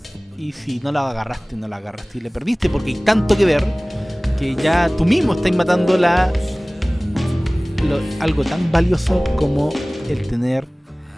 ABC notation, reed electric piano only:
X:1
M:4/4
L:1/16
Q:"Swing 16ths" 1/4=93
K:Ab
V:1 name="Reed electric piano"
z16 | [A,EFGBc]2 z [A,EFGBe]6 z3 [A,EFGBe]3 z | [A,EFGBe]2 z [A,EFGBc]6 z3 [=E,=E^F^Gd=d]3 z | [A,EFGBc]6 z2 [A,EFGBc]6 z2 |]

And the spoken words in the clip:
Y si no la agarraste, no la agarraste y le perdiste. Porque hay tanto que ver que ya tú mismo estás matando la, lo- algo tan valioso como el tener